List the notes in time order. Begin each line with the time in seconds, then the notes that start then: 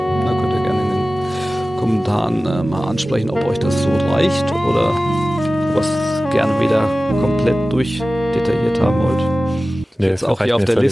Already playing: D#3 G#3 A#3 C#4 F#4 G#4 A#4 C#5 F5
0.08 F#2 C#3
0.14 G#3 A#3
0.19 F5
2.46 C#3 F#3 G#3 D#4 C#5
2.77 A#4
3.06 G#4
3.33 A#3 F#4
3.62 F#2 C#3 G#3 A#3 C#4 F4
4.52 F4
5.05 C#3 F#3 G#3 D#4
5.38 D#4
6.25 C#4
7.09 C2 C3 F#3 G#3 A#3 D#4
8.00 A#3
8.79 F2 C3 F#3 A3
8.83 C4 D#4